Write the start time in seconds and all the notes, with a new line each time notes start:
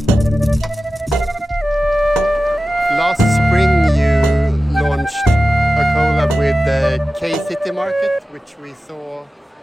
Already playing: D2
0.08 D2 D5, riq, darbuka dum
0.16 D5
0.24 D5
0.31 D5
0.39 D5
0.47 D5
0.60 E5, riq, darbuka ka
0.69 E5
0.76 E5
0.83 E5
0.91 E5
0.99 E5
1.12 F5, riq, darbuka tek
1.19 F5
1.26 F5
1.34 F5
1.40 F5
1.48 F5
1.62 D5, darbuka ka
2.16 riq, darbuka tek
2.58 E5
2.67 F5, darbuka ka
3.18 D2 F5, riq, darbuka dum
3.88 D5
3.96 E5
4.23 riq, darbuka tek
4.75 G5
4.83 G5
4.90 G5
4.97 G5
5.04 G5
5.12 G5
5.26 D2 F5, riq, darbuka dum
5.79 darbuka ka
6.20 D5
6.30 E5, riq, darbuka tek
6.82 D5, darbuka ka
6.91 D5
6.98 D5
7.06 D5
7.13 D5
7.20 D5
7.29 D5
7.33 D5, riq, darbuka tek
7.44 D5
7.52 D5
7.60 D5
7.68 D5
7.74 D5
7.85 C#5, darbuka ka